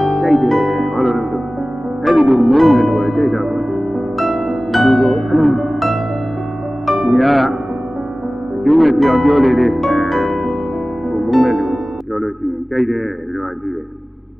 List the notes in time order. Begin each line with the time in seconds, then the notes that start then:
Already playing: G1 D4 F#4 G4 A4 G5 A5
0.25 D4
0.51 G3 B4 B5
0.78 B3
1.04 F#4
1.33 B3
1.57 C#4
1.84 B3
2.07 G3 D5 D6
2.35 B3
2.60 A1 B4 B5
2.88 D4
3.15 E4
3.43 D4
3.68 G3
3.94 B3
4.18 E4 E5 E6
4.47 B3
4.74 A1 F#5 F#6
5.03 D4
5.30 F#4
5.58 D4
5.82 A1 E5 E6
6.10 D4
6.37 F#4
6.63 D4
6.88 G3 D5 D6
7.14 B3
7.43 F#4
7.69 B3
7.96 C#4
8.23 B3
8.50 G3
8.78 B3
9.02 E2 B4 B5
9.31 D4
9.57 E4
9.83 D4 C#5 C#6
10.12 G3 B4 B5
10.44 B3
10.73 E4
11.03 B3
11.33 C#4 A4 A5
11.67 B3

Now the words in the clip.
ကြိုက်တယ်ဘာလို့လဲဆိုအဲ့ဒီလိုမုန်းတယ်တူတယ်ကြိုက်တာပေါ့ဒီလူကိုသူများအကျိုးမဲ့ပြောပြောလေလေအဲကိုမုန်းတဲ့လူပြောလို့ရှိရင်ကြိုက်တယ်ဒီလိုရှိတယ်